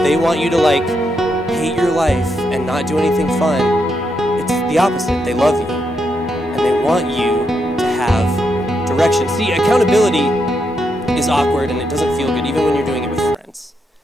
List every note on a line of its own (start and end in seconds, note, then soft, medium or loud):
0.00 2.04 F#2 medium
0.00 2.05 F#3 medium
0.00 2.05 E4 medium
0.00 0.20 F#4 medium
0.00 2.05 A#4 medium
0.28 0.50 A#3 medium
0.58 0.80 F#4 medium
0.88 1.10 A#3 medium
1.18 1.40 F#4 medium
1.49 1.70 A#3 medium
1.78 2.00 F#4 medium
2.08 5.04 F#2 medium
2.08 5.06 F#3 medium
2.08 2.30 B3 medium
2.08 5.06 E4 medium
2.08 5.06 G#4 soft
2.08 5.06 B4 medium
2.38 2.60 G#4 medium
2.68 2.90 B3 medium
2.98 3.20 G#4 medium
3.28 3.50 B3 medium
3.59 3.81 G#4 medium
3.89 4.11 B3 medium
4.19 4.40 G#4 medium
4.49 4.71 B3 medium
4.79 5.01 F#4 medium
5.08 8.04 E2 medium
5.08 8.06 E3 medium
5.08 5.30 B3 medium
5.08 8.06 B3 medium
5.08 8.06 D#4 medium
5.08 8.06 G#4 medium
5.39 5.60 G#4 medium
5.69 5.91 B3 medium
5.98 6.20 G#4 medium
6.29 6.50 B3 medium
6.58 6.80 G#4 medium
6.88 7.10 B3 medium
7.19 7.40 G#4 medium
7.49 7.70 B3 medium
7.78 8.00 F#4 medium
8.07 11.04 F#2 medium
8.07 11.05 F#3 medium
8.07 8.30 B3 medium
8.07 11.04 E4 medium
8.07 11.05 G#4 medium
8.07 11.05 B4 medium
8.38 8.60 G#4 medium
8.69 8.90 B3 medium
8.99 9.20 G#4 medium
9.28 9.50 B3 medium
9.59 9.80 G#4 medium
9.88 10.10 B3 medium
10.18 10.40 G#4 medium
10.48 10.70 B3 medium
10.78 11.00 F#4 medium
11.08 13.35 E2 medium
11.08 13.35 E3 medium
11.08 11.30 B3 medium
11.08 13.35 B3 medium
11.08 13.35 D#4 medium
11.08 13.35 G#4 medium
11.37 11.59 G#4 medium
11.68 11.90 B3 medium
11.98 12.19 G#4 medium
12.28 12.49 B3 medium
12.58 12.79 G#4 medium
12.88 13.09 B3 medium
13.18 13.35 G#4 medium